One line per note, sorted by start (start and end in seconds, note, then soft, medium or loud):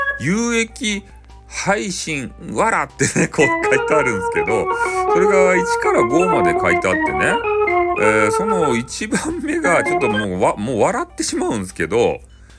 0.00 0.11 C#5 medium
3.41 3.62 E4 medium
3.63 3.77 G#4 medium
3.75 3.91 A#4 loud
3.91 4.00 A4 medium
3.99 4.33 A#4 medium
4.36 4.42 G#4 medium
4.47 4.73 F#4 medium
4.70 4.84 A#4 medium
4.85 5.10 F#4 loud
5.08 5.46 G#4 loud
5.45 5.83 A#4 loud
5.84 5.97 F#4 medium
5.96 6.18 F4 medium
6.20 6.33 A4 medium
6.33 6.56 F4 medium
6.56 6.69 F#4 medium
6.70 6.80 F4 medium
6.93 7.06 D#4 medium
7.07 7.30 F#4 medium
7.30 7.41 A#4 medium
7.44 7.65 G#4 medium
7.67 7.94 F4 medium
7.96 8.03 G#4 medium
8.03 8.71 A4 medium
9.64 9.85 C#4 medium
9.86 9.98 F4 medium
10.01 10.11 G#4 medium
10.14 10.23 C5 medium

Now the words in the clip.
有益配信わらってね、 こう書いてあるんですけど、それが1から5まで書いてあってね、えー、その1番目がちょっともうわ、もう笑ってしまうんですけど、